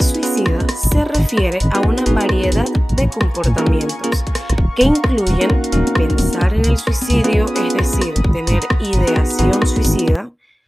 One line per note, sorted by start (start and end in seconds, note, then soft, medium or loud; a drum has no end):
0.00 0.21 B3 medium
0.00 0.21 C#4 medium
0.00 0.21 F4 medium
0.00 0.21 G#4 medium
0.00 0.21 B4 loud
0.00 2.71 D#5 medium
0.00 0.65 F5 medium
0.00 0.67 G#5 medium
0.00 2.71 B5 loud
0.00 kick loud
0.14 closed hi-hat medium
0.23 0.68 B3 medium
0.23 0.68 C#4 medium
0.23 0.68 F4 medium
0.23 0.68 G#4 medium
0.23 0.68 B4 loud
0.23 open hi-hat loud
0.37 closed hi-hat medium
0.46 kick loud
0.46 cross-stick loud
0.60 kick medium
0.60 closed hi-hat soft
0.69 2.73 F#5 medium
0.69 4.54 A#5 medium
0.69 cross-stick medium
0.69 open hi-hat loud
0.83 0.89 G#1 loud
0.83 closed hi-hat medium
0.92 1.02 G#1 loud
0.92 kick loud
1.14 1.25 G#1 loud
1.14 cross-stick soft
1.14 open hi-hat loud
1.29 closed hi-hat medium
1.37 kick loud
1.37 cross-stick loud
1.52 closed hi-hat soft
1.60 1.71 G#1 medium
1.60 open hi-hat loud
1.75 2.04 B3 medium
1.75 2.04 D#4 medium
1.75 2.04 F#4 medium
1.75 2.04 G#4 medium
1.75 2.04 B4 loud
1.75 closed hi-hat medium
1.83 kick loud
1.83 cross-stick medium
1.98 closed hi-hat medium
2.06 2.17 G#1 loud
2.06 2.74 B3 medium
2.06 2.74 D#4 medium
2.06 2.74 F#4 medium
2.06 2.74 G#4 medium
2.06 2.74 B4 medium
2.06 open hi-hat loud
2.21 closed hi-hat medium
2.29 kick loud
2.29 cross-stick loud
2.43 kick medium
2.43 closed hi-hat soft
2.52 2.62 G#1 medium
2.52 open hi-hat loud
2.66 closed hi-hat medium
2.75 7.98 F5 medium
2.75 4.56 G#5 medium
2.75 6.38 C#6 loud
2.75 kick loud
2.89 2.95 A#1 medium
2.89 closed hi-hat soft
2.98 3.08 A#1 loud
2.98 cross-stick soft
2.98 open hi-hat loud
3.12 closed hi-hat medium
3.21 kick loud
3.21 cross-stick loud
3.35 closed hi-hat medium
3.44 3.54 A#1 medium
3.44 open hi-hat loud
3.58 3.87 A#3 loud
3.58 3.87 C#4 medium
3.58 3.87 F4 medium
3.58 3.87 G#4 medium
3.58 3.87 A#4 loud
3.58 closed hi-hat medium
3.66 kick loud
3.81 closed hi-hat medium
3.89 open hi-hat loud
4.04 4.12 A#3 medium
4.04 4.12 C#4 medium
4.04 4.12 F4 medium
4.04 4.12 G#4 medium
4.04 4.12 A#4 loud
4.04 closed hi-hat medium
4.12 kick loud
4.12 cross-stick loud
4.27 kick medium
4.27 closed hi-hat soft
4.35 cross-stick medium
4.35 open hi-hat loud
4.50 4.56 A#1 loud
4.50 cross-stick medium
4.50 closed hi-hat medium
4.58 4.69 D#1 loud
4.58 6.39 F#5 medium
4.58 6.39 A#5 medium
4.58 kick loud
4.81 4.91 D#1 loud
4.81 cross-stick soft
4.81 open hi-hat loud
4.95 closed hi-hat medium
5.04 kick loud
5.04 cross-stick loud
5.18 closed hi-hat soft
5.26 5.37 D#1 medium
5.26 open hi-hat loud
5.41 5.70 A#3 medium
5.41 5.70 C#4 medium
5.41 5.70 D#4 medium
5.41 5.70 F#4 medium
5.41 5.70 A#4 loud
5.41 closed hi-hat medium
5.50 kick loud
5.50 cross-stick soft
5.64 closed hi-hat medium
5.72 5.83 D#1 loud
5.72 6.40 A#3 medium
5.72 6.40 C#4 medium
5.72 6.40 D#4 medium
5.72 6.40 F#4 medium
5.72 6.40 A#4 loud
5.72 open hi-hat loud
5.87 closed hi-hat medium
5.87 high conga medium
5.95 kick loud
5.95 cross-stick loud
6.10 kick medium
6.10 closed hi-hat soft
6.18 6.29 D#1 medium
6.18 open hi-hat loud
6.18 high conga medium
6.33 closed hi-hat medium
6.41 8.00 G#5 medium
6.41 10.04 B5 medium
6.41 10.04 D#6 medium
6.41 kick loud
6.56 6.62 C#2 medium
6.64 6.75 C#2 loud
6.64 open hi-hat loud
6.79 closed hi-hat medium
6.87 kick loud
6.87 cross-stick loud
7.01 closed hi-hat medium
7.01 high conga medium
7.10 7.20 C#2 loud
7.10 open hi-hat loud
7.24 7.54 B3 loud
7.24 7.54 C#4 medium
7.24 7.54 F4 medium
7.24 7.54 G#4 medium
7.24 7.54 B4 loud
7.24 closed hi-hat medium
7.24 high conga medium
7.33 kick loud
7.47 closed hi-hat medium
7.56 8.00 B3 medium
7.56 8.00 C#4 medium
7.56 8.00 F4 medium
7.56 8.00 G#4 medium
7.56 8.00 B4 loud
7.56 open hi-hat loud
7.70 closed hi-hat medium
7.79 kick loud
7.79 cross-stick loud
7.93 kick medium
7.93 closed hi-hat soft
8.01 10.06 F#5 medium
8.01 10.06 A#5 medium
8.01 cross-stick medium
8.01 open hi-hat loud
8.16 8.22 G#1 loud
8.16 closed hi-hat medium
8.24 8.35 G#1 loud
8.24 kick loud
8.47 8.58 G#1 loud
8.47 cross-stick soft
8.47 open hi-hat loud
8.62 closed hi-hat medium
8.70 kick loud
8.70 cross-stick loud
8.85 closed hi-hat medium
8.93 9.04 G#1 loud
8.93 open hi-hat loud
9.07 9.37 B3 loud
9.07 9.37 D#4 medium
9.07 9.37 F#4 medium
9.07 9.37 G#4 medium
9.07 9.37 B4 loud
9.07 closed hi-hat medium
9.16 kick loud
9.16 cross-stick medium
9.30 closed hi-hat medium
9.39 9.49 G#1 loud
9.39 10.07 B3 medium
9.39 10.07 D#4 medium
9.39 10.07 F#4 medium
9.39 10.07 G#4 medium
9.39 10.07 B4 loud
9.39 open hi-hat loud
9.53 closed hi-hat medium
9.53 high conga medium
9.62 kick loud
9.62 cross-stick loud
9.76 kick medium
9.76 closed hi-hat soft
9.85 9.95 G#1 medium
9.85 open hi-hat loud
9.85 high conga medium
9.99 closed hi-hat medium
10.08 10.15 F5 medium
10.08 10.15 G#5 medium
10.08 10.15 A#5 medium
10.08 10.15 C#6 loud
10.08 kick loud